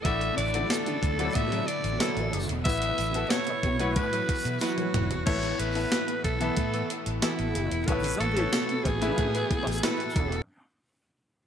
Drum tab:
CC |----------------|----------------|x---------------|----------------|
HH |xxxxxxxxxxxxxxxx|xxxxxxxxxxxxxxxx|-xxxxxxxxxxxxxxx|xxxxxxxxxxxxxxxx|
TB |----x-------x---|----x-----------|----x-------x---|----x-------x---|
SD |----o-------o---|----o-------o---|----o-------o---|----o-------o---|
T1 |----------------|-------------o--|----------------|----------------|
T2 |----------------|--------------o-|----------------|----------------|
FT |----------------|---------------o|----------------|----------------|
BD |o-----o-o-------|o-----o-o-o-----|o-----o-o-------|o-----o-o-o---o-|